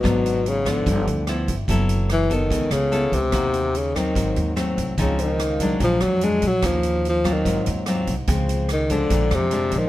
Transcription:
<<
  \new Staff \with { instrumentName = "Grand piano" } { \time 4/4 \key des \major \tempo 4 = 146 r1 | r1 | r1 | r8 c''16 ees''16 f''4~ f''16 r4. r16 |
r2 ees''4~ ees''16 r8. | r2. r8 c''8 | }
  \new Staff \with { instrumentName = "Nylon-string guitar" } { \time 4/4 \key des \major << { <ges ces' d'>4. <f ces' fes'>4. <f b e'>8 r8 | <ces' fes' a'>4 r8 <ces' a'>4. <ces' fes' a'>8 r8 | <bes ges'>4 r8 <ges c'>4. <ges a c'>4 | <f c' ees'>4 r8 <ges aes d'>4. <ges aes d'>8 r8 |
<bes des'>4. <ges c' f'>4. <ges c' f'>8 r8 | <f aes c'>4 r8 <f aes d'>4. <f aes d'>4 | } \\ { aes,2 g,2 | ges2 des2 | ees2 aes,2 | des2 bes,2 |
ees2 aes,2 | des2 bes,2 | } >> }
  \new Staff \with { instrumentName = "Tenor saxophone" } { \clef bass \time 4/4 \key des \major ces4 des8 d4. r4 | r4 fes8 ees4 des4 c8~ | c4 des8 ees4. r4 | des8 ees4. f8 ges8 aes8 ges8 |
f4 f8 ees4 r4. | r4 ees8 d4 c4 ees8 | }
  \new Staff \with { instrumentName = "Upright bass" } { \clef bass \time 4/4 \key des \major aes,,2 g,,8 d,4 g,,8 | ges,,2 des,8 des,4 des,8 | ees,2 aes,,8 ees,4 c,8 | des,2 bes,,8 f,4 bes,,8 |
ees,2 aes,,8 ees,4 c,8 | des,2 bes,,8 f,4 bes,,8 | }
  \new DrumStaff \with { instrumentName = "Drums" } \drummode { \time 4/4 <hh bd ss>8 hh8 hh8 <hh bd ss>8 <hh bd>8 hh8 <hh ss>8 <hh bd>8 | <hh bd>8 hh8 <hh ss>8 <hh bd>8 <hh bd>8 <hh ss>8 hh8 <hh bd>8 | <hh bd ss>8 hh8 hh8 <hh bd ss>8 <hh bd>8 hh8 <hh ss>8 <hh bd>8 | <hh bd>8 hh8 <hh ss>8 <hh bd>8 <hh bd>8 <hh ss>8 hh8 <hh bd>8 |
<hh bd ss>8 hh8 hh8 <hh bd ss>8 <hh bd>8 hh8 <hh ss>8 <hh bd>8 | <hh bd>8 hh8 <hh ss>8 <hh bd>8 <hh bd>8 <hh ss>8 hh8 <hh bd>8 | }
>>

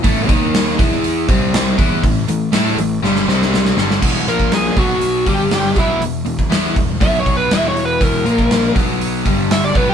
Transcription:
<<
  \new Staff \with { instrumentName = "Lead electric guitar" } { \time 4/4 \key a \major \tempo 4 = 120 r1 | r1 | \key b \mixolydian r8 ais'8 gis'8 fis'4 g'8 g'8 e'8 | r2 \tuplet 3/2 { e''8 cis''8 b'8 e''8 cis''8 b'8 } |
ais'4. r4. e''16 d''16 b'16 g'16 | }
  \new Staff \with { instrumentName = "Overdriven electric guitar" } { \clef bass \time 4/4 \key a \major <a, e a>8 <dis ais dis'>4 <e b e'>4 <c g c'>4 <e b e'>8 | <a, e>8 <a, e>8 <a e' a'>8 <a, e>8 <g, d g>8 <c g c'>4 <g, d g>8 | \key b \mixolydian <e, b, e>8 <ais, eis ais>4 <b, fis b>4 <g, d g>4 <b, fis b>8 | <e, b,>8 <e, b,>8 <e b e'>8 <e, b,>8 <b, fis b>4 <e, b, e>4 |
<e, b, e>8 <ais, eis ais>4 <b, fis b>4 <g, d g>4 <b, fis b>8 | }
  \new Staff \with { instrumentName = "Overdriven electric guitar" } { \clef bass \time 4/4 \key a \major <a, e a>8 <dis ais dis'>4 <e b e'>4 <c g c'>4 <e b e'>8 | <a, e>8 <a, e>8 <a e' a'>8 <a, e>8 <g, d g>8 <c g c'>4 <g, d g>8 | \key b \mixolydian <e, b, e>8 <ais, eis ais>4 <b, fis b>4 <g, d g>4 <b, fis b>8 | <e, b,>8 <e, b,>8 <e b e'>8 <e, b,>8 <b, fis b>4 <e, b, e>4 |
<e, b, e>8 <ais, eis ais>4 <b, fis b>4 <g, d g>4 <b, fis b>8 | }
  \new Staff \with { instrumentName = "Picked electric bass" } { \clef bass \time 4/4 \key a \major a,,8 dis,4 e,4 c,4 e,8 | a,,8 a,,8 a,8 a,,8 g,,8 c,4 g,,8 | \key b \mixolydian e,,8 ais,,4 b,,4 g,,4 b,,8 | e,,8 e,,8 e,8 e,,8 b,,4 e,,4 |
e,,8 ais,,4 b,,4 g,,4 b,,8 | }
  \new DrumStaff \with { instrumentName = "Drums" } \drummode { \time 4/4 <hho bd>8 <hho bd>8 <hho sn>8 <hho bd>8 hho8 <hho bd>8 <hho sn>8 <hho bd>8 | <hho bd>8 hho8 <hho sn>8 hho8 sn16 sn16 sn16 sn16 sn16 sn16 sn16 sn16 | <cymc bd>8 hho16 bd16 <hho sn>8 <hho bd>8 hho8 <hho bd>8 <hho sn>8 <hho bd>8 | hho8 hho16 bd16 <hho sn>8 <hho bd>8 <hho bd>8 <hho bd>8 <hho sn>8 hho8 |
<hho bd>8 hho16 bd16 <hho sn>8 <hho bd>8 hho8 <hho bd>8 <hho sn>8 <hho bd>8 | }
>>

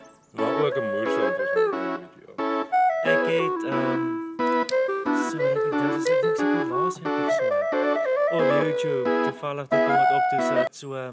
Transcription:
<<
  \new Staff \with { instrumentName = "Clarinet" } { \time 4/4 \key a \major \tempo 4 = 180 r4. b'8 cis''4 b'8 cis''8 | cis''8 a'8 r2. | fis''8 e''8 cis''8 b'8 fis'8 e'8 e'4~ | e'4 r4 c''8 g'8 d'8 e'8 |
c''8 a'8 d'8 e'8 c''8 a'8 d'8 e'8 | fis'8 r8 \tuplet 3/2 { r4 e''8 c''8 d''8 e''8 c''8 d''8 e''8 } | \tuplet 3/2 { c''8 d''8 e''8 c''8 d''8 b'8~ } b'4. r8 | r4 e''8 fis''4. e''8 e''8 | }
  \new Staff \with { instrumentName = "Transistor combo organ" } { \time 4/4 \key a \major r4 <cis' e' a'>8 r4. <cis' e' gis'>8 r8 | r4 <cis' e' fis'>8 r4. <cis' e' a'>8 r8 | r4 <b e' gis'>8 r4. <b e' fis'>8 r8 | r4 <b e' b'>8 r4. <b e' fis'>8 r8 |
r4 <d' fis' a'>8 r4. <d' fis' gis'>8 r8 | r4 <d' fis' a'>8 r4. <d' fis' a'>8 r8 | r4 <b e' gis'>8 r4. <b e' gis'>8 r8 | r4 <b e' gis'>8 r4. <b e' fis'>8 r8 | }
>>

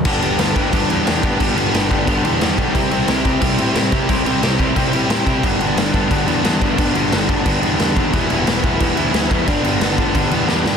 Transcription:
<<
  \new Staff \with { instrumentName = "Distorted electric guitar" } { \clef bass \time 4/4 \key g \major \tempo 4 = 178 <g, d g b d' g'>8 <g, d g b d' g'>8 <g, d g b d' g'>8 <g, d g b d' g'>8 <g, d g b d' g'>8 <g, d g b d' g'>8 <g, d g b d' g'>8 <g, d g b d' g'>8 | <g, d g b d' g'>8 <g, d g b d' g'>8 <g, d g b d' g'>8 <g, d g b d' g'>8 <g, d g b d' g'>8 <g, d g b d' g'>8 <g, d g b d' g'>8 <g, d g b d' g'>8 | <c g c' e' g'>8 <c g c' e' g'>8 <c g c' e' g'>8 <c g c' e' g'>8 <c g c' e' g'>8 <c g c' e' g'>8 <c g c' e' g'>8 <c g c' e' g'>8 | <c g c' e' g'>8 <c g c' e' g'>8 <c g c' e' g'>8 <c g c' e' g'>8 <c g c' e' g'>8 <c g c' e' g'>8 <c g c' e' g'>8 <c g c' e' g'>8 |
<g, d g b d'>8 <g, d g b d'>8 <g, d g b d'>8 <g, d g b d'>8 <g, d g b d'>8 <g, d g b d'>8 <g, d g b d'>8 <g, d g b d'>8 | <g, d g b d'>8 <g, d g b d'>8 <g, d g b d'>8 <g, d g b d'>8 <g, d g b d'>8 <g, d g b d'>8 <g, d g b d'>8 <g, d g b d'>8 | <e g b e'>8 <e g b e'>8 <e g b e'>8 <e g b e'>8 <e g b e'>8 <e g b e'>8 <e g b e'>8 <e g b e'>8 | <g, d g b d'>8 <g, d g b d'>8 <g, d g b d'>8 <g, d g b d'>8 <g, d g b d'>8 <g, d g b d'>8 <g, d g b d'>8 <g, d g b d'>8 | }
  \new Staff \with { instrumentName = "Picked electric bass" } { \clef bass \time 4/4 \key g \major g,,8 g,,8 g,,8 g,,8 g,,8 e,8 e,8 g,8 | g,,8 g,,8 g,,8 g,,8 g,,8 e,8 e,8 b,,8 | c,8 c,8 c,8 c,8 c,8 a,8 a,8 c8 | c,8 c,8 c,8 c,8 c,8 a,8 a,8 c8 |
g,,8 g,,8 g,,8 g,,8 g,,8 e,8 e,8 g,8 | g,,8 g,,8 g,,8 g,,8 g,,8 e,8 e,8 ees,8 | e,,8 e,,8 e,,8 e,,8 e,,8 d,8 d,8 e,8 | g,,8 g,,8 g,,8 g,,8 g,,8 e,8 e,8 g,8 | }
  \new DrumStaff \with { instrumentName = "Drums" } \drummode { \time 4/4 <cymc bd>8 cymc8 <cymc sn>8 <cymc bd>8 <cymc bd>8 cymc8 <cymc sn>8 <cymc bd>8 | <cymc bd>8 cymc8 <cymc sn>8 <cymc bd>8 <cymc bd>8 cymc8 <cymc sn>8 <cymc bd>8 | <cymc bd>8 cymc8 <cymc sn>8 <cymc bd>8 <cymc bd>8 cymc8 <cymc sn>8 <cymc bd>8 | <cymc bd>8 cymc8 <cymc sn>8 <cymc bd>8 <cymc bd>8 cymc8 <cymc sn>8 <cymc bd>8 |
<cymc bd>8 cymc8 <cymc sn>8 <cymc bd>8 <cymc bd>8 cymc8 <cymc sn>8 <cymc bd>8 | <cymc bd>8 cymc8 <cymc sn>8 <cymc bd>8 <cymc bd>8 cymc8 <cymc sn>8 <cymc bd>8 | <cymc bd>8 cymc8 <cymc sn>8 <cymc bd>8 <cymc bd>8 cymc8 <cymc sn>8 <cymc bd>8 | <cymc bd>8 cymc8 <cymc sn>8 <cymc bd>8 <cymc bd>8 cymc8 sn8 sn8 | }
>>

